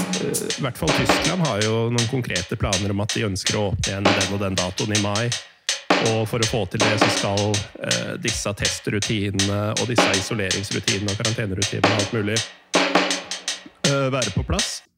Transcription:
0.13 closed hi-hat
0.35 shaker
0.50 closed hi-hat
0.88 snare, closed hi-hat
1.09 snare
1.25 closed hi-hat
1.45 closed hi-hat
1.61 closed hi-hat
1.98 closed hi-hat
2.36 closed hi-hat
2.73 closed hi-hat
3.09 closed hi-hat
3.46 closed hi-hat
3.83 closed hi-hat
4.05 snare
4.21 closed hi-hat
4.58 closed hi-hat
4.78 closed hi-hat
4.95 closed hi-hat
5.15 closed hi-hat
5.32 closed hi-hat
5.69 closed hi-hat
5.90 snare
6.06 closed hi-hat
6.43 closed hi-hat
6.80 snare, closed hi-hat
7.01 snare
7.17 closed hi-hat
7.37 closed hi-hat
7.54 closed hi-hat
7.91 closed hi-hat
8.28 closed hi-hat
8.65 closed hi-hat
9.02 closed hi-hat
9.39 closed hi-hat
9.77 closed hi-hat
9.98 snare
10.14 closed hi-hat
10.51 closed hi-hat
10.71 closed hi-hat
10.88 closed hi-hat
11.08 closed hi-hat
11.25 closed hi-hat
11.62 closed hi-hat
11.84 snare
11.99 closed hi-hat
12.36 closed hi-hat
12.74 snare, closed hi-hat
12.95 snare
13.10 closed hi-hat
13.31 closed hi-hat
13.48 closed hi-hat
13.85 closed hi-hat
14.22 closed hi-hat
14.59 closed hi-hat

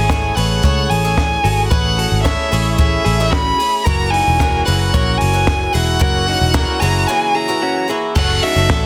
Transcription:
Already playing: G#1 C#4 E4 G#4 G#5
0.10 A3 C#4 E4 G#4 A4, kick, snare, closed hi-hat
0.35 A1 A3 C#4 E4 G#4 B4 F#5, open hi-hat
0.63 C#2 A3 C#4 E4 G#4 A4 C#5, kick, closed hi-hat
0.90 A1 G#5, open hi-hat
1.05 A3 C#4 E4 G#4
1.17 kick, snare, closed hi-hat
1.44 G#1 A3 C#4 E4 F#4 G#4 A4, open hi-hat
1.68 A1 A3 C#4 E4 G#4 B4 F#5, kick, closed hi-hat
1.72 G#4
1.98 F#4 A4, open hi-hat
2.12 G#1
2.23 A3 C#4 E4 A4 C#5 E5, kick, snare, closed hi-hat
2.27 G#4
2.51 A1 A3 C#4 E4 G#4, open hi-hat
2.77 A3 C#4 E4 G#4 E5, kick, closed hi-hat
3.05 A1 E4 G#4, open hi-hat
3.20 A3 C#4 E4 G#4
3.30 C#4 F#4 B5, kick, snare, closed hi-hat
3.58 A3 C#4 E4 G#4, open hi-hat
3.62 G#4
3.84 F#1 F#2 C#3 E3 A#3 E4 F#4 A#4 A#5, kick, closed hi-hat
4.10 D#4 F#4 G#5, open hi-hat
4.27 E1
4.39 F#2 C#3 E3 A#3 E4 F#4 A#4, kick, snare, closed hi-hat
4.65 F#1 F#2 C#3 E3 A#3 E4 F#4 G#4 B4 F#5, open hi-hat
4.94 A#1 F#2 C#3 E3 A#3 E4 F#4 A#4 C#5, kick, closed hi-hat
5.18 G#5, open hi-hat
5.22 F#1
5.33 F#2 C#3 E3 A#3 E4 F#4
5.47 kick, snare, closed hi-hat
5.73 E1 E3 A#3 E4 F#4 G#4 F#5, open hi-hat
5.99 F#1 F#2 C#3 E3 A#3 E4 F#4 A#4, kick, closed hi-hat
6.28 D#4 F#4, open hi-hat
6.41 E1
6.54 F#2 C#3 E3 A#3 E4 F#4 A#4, kick, snare, closed hi-hat
6.80 F#1 F#2 C#3 E3 A#3 E4 F#4 G#4 A#5, open hi-hat
7.07 F#2 C#3 E3 A#3 E4 F#4 G#5
7.34 E4 G#4 A#5
7.48 F#2 C#3 E3 A#3 E4 F#4
7.62 C#4 F#4
7.88 E3 A#3 E4 F#4 G#4
8.16 F#1 F#2 C#3 E3 A3 C#4 F#4 A4 F#5, kick, crash
8.43 D#4 F#4 E5, open hi-hat
8.56 F#1 E3 A3 C#4 F#4
8.70 A1 F#4 A4, kick, snare, closed hi-hat

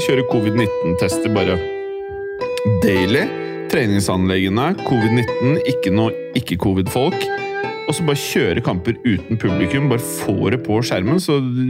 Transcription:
Already playing: B4
0.03 E2
0.31 E4
0.58 B4
0.81 E2
1.11 E4
1.36 G4
1.60 E2
2.39 E2 B4
2.90 D4
2.96 A4
3.18 A2 E3 C#4 G4
3.95 A2
4.74 A2
4.78 G4
5.01 A4
5.28 B4
5.53 A2
6.04 C#4
6.34 A2
6.86 A4
7.12 A2 G4
7.38 G4
7.63 A4
7.90 A2 G4
8.68 A2
9.18 C#4
9.47 E2 E3 D4 E4 G#4
10.25 E2
11.06 E2 E4

